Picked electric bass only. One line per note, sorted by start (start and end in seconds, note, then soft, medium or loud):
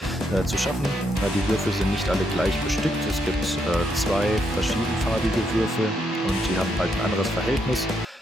0.00 0.16 E1 loud
0.21 0.34 E1 medium
0.37 0.50 E1 medium
0.53 0.67 B1 loud
0.69 0.85 B1 medium
0.85 1.12 B1 medium
1.17 1.29 G1 loud
1.33 1.44 G1 medium
1.48 1.60 G1 medium
1.65 1.76 G1 medium
1.81 1.93 G1 medium
1.97 2.09 G1 medium
2.13 2.25 G1 medium
2.29 2.41 G1 loud
2.45 2.57 D2 loud
2.61 2.73 D2 medium
2.77 2.89 D2 medium
2.93 3.05 D2 medium
3.10 3.21 D2 loud
3.25 3.37 D2 medium
3.41 3.53 D2 loud
3.57 3.69 D2 medium
3.74 3.85 E1 loud
3.89 4.01 E1 medium
4.05 4.17 E1 medium
4.21 4.33 E1 medium
4.38 4.49 E1 loud
4.53 4.65 E1 medium
4.68 4.80 E1 medium
4.85 4.96 E1 medium
5.01 5.13 E1 loud
5.17 5.29 E1 medium
5.33 5.45 E1 loud
5.50 5.61 B1 medium
6.28 6.43 A1 loud
6.44 6.59 A1 loud
6.61 6.75 E2 medium
6.77 6.91 A1 loud
6.93 7.07 A1 loud
7.09 7.23 F#2 medium
7.25 7.39 A1 loud
7.41 7.55 A1 medium
7.57 7.71 A1 loud
7.73 7.87 A1 loud
7.89 8.03 A1 loud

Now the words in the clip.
äh, zu schaffen. die Würfel sind nicht alle gleich bestickt. Es gibt äh, zwei verschiedenfarbige Würfel und die haben halt ein anderes Verhältnis